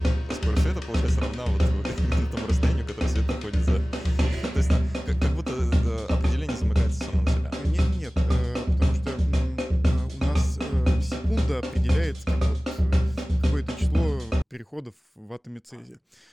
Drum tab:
CC |----------------|----------------|x---------------|----------------|
RD |x-xxx-xxx-xxx-xx|x-xxx-xxx-xxx-xx|----------------|----------------|
HH |----------------|----------------|-xx-x-xxx-x-xxx-|x-x-xxx-x-xxxxx-|
SD |r-r-r--r-r--r-r-|r-r-r--r-r--r-r-|r-r-r-r-r-r-r--r|r-r-r-r-r-r-r--r|
BD |o--oo--oo--oo--o|o--oo--oo--oo--o|o--oo--oo--oo--o|o--oo--oo--oo--o|

CC |----------------|----------------|----------------|
RD |----------------|----------------|----------------|
HH |xxx-x-xxx-x-xxx-|x-x-xxx-x-xxxxx-|xxx-x-xxx-x-xxx-|
SD |r-r-r-r-r-r-r--r|r-r-r-r-r-r-r--r|r-r-r-r-r-r-r--r|
BD |o--oo--oo--oo--o|o--oo--oo--oo--o|o--oo--oo--oo--o|